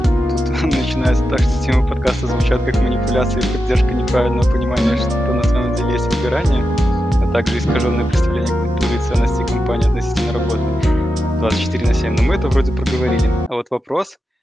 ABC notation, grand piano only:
X:1
M:4/4
L:1/16
Q:"Swing 16ths" 1/4=89
K:Ebdor
V:1 name="Grand piano"
[B,_CEF]4 z2 [B,CEA]4- [B,CEA] z2 [B,CEF]2 z | [A,B,CF]4 z2 [A,B,CA]4- [A,B,CA] z2 [A,B,CF]2 z | [A,_C=DF]4 z2 [A,CD=GA]4- [A,CDGA] z2 [A,CDF]2 z | [G,B,CF]4 z2 [G,B,CF]4- [G,B,CF] z2 [G,B,CF]2 z |
[G,B,CE]4 z2 [G,B,CGA]4- [G,B,CGA] z2 [G,B,CG]2 z |]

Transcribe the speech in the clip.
тут начинается так, что темы подкаста звучат как манипуляция и поддержка неправильного понимания, Мгм. что на самом деле есть выгорание, а также искаженное представление культуры и ценностей компании относительно работы 24 на 7. Но мы это вроде проговорили. А вот вопрос,